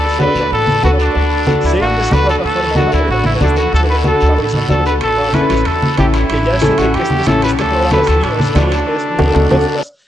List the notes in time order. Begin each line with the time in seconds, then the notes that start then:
Already playing: D2 A4
0.18 D4 F#4 A4 B4, high conga, short guiro
0.35 D2, short guiro
0.51 A1 A4, long guiro
0.67 high conga
0.83 D2 D4 F#4 A4, high conga, short guiro
0.99 D4, short guiro
1.15 D2, long guiro
1.47 D4 F#4 A4, high conga, short guiro
1.63 D2 E4, short guiro
1.79 A1 F#4, long guiro
2.11 D2 D4 F#4 A4 B4, high conga, short guiro
2.29 A4, short guiro
2.43 D2 A4, long guiro
2.75 D4 F#4 A4, high conga, short guiro
2.92 D2 E4, short guiro
3.08 A1 F#4, long guiro
3.24 E4, high conga
3.40 D2 D4 F#4 A4, high conga, short guiro
3.56 F#4, short guiro
3.72 D2 A4, long guiro
3.90 B4
4.04 D4 F#4 A4, high conga, short guiro
4.20 D2, short guiro
4.37 A1, long guiro
4.53 high conga
4.68 D2 D4 F#4 A4, high conga, short guiro
4.86 B4, short guiro
5.01 A1 A4, high timbale, long guiro
5.33 C#4 E4 A4 B4, high conga, high timbale, short guiro
5.49 A1, high timbale, short guiro
5.65 E2 A4, high timbale, long guiro
5.82 high conga
5.97 A1 C#4 E4 G4 A4, high conga, high timbale, short guiro
6.14 E4, high timbale, short guiro
6.30 A1, high timbale, long guiro
6.61 C#4 E4 A4, high conga, high timbale, short guiro
6.78 A1 F#4, high timbale, short guiro
6.94 E2 G4, high timbale, long guiro
7.10 high conga
7.26 A1 C#4 E4 A4, high conga, high timbale, short guiro
7.42 B4, high timbale, short guiro
7.59 D2 A4, high timbale, long guiro
7.91 D4 F#4 A4 B4, high conga, high timbale, short guiro
8.07 D2 A4, high timbale, short guiro
8.23 A1 D4, high timbale, long guiro
8.39 high conga
8.54 D2 D4 F#4 A4, high conga, high timbale, low timbale, short guiro
8.72 high timbale, short guiro
9.18 D2 D4 F#4 A4, high conga, high timbale, long guiro
9.34 D2 D4 F#4 A4, high conga, high timbale, long guiro
9.51 D2 D4 F#4 A4, high conga, high timbale, long guiro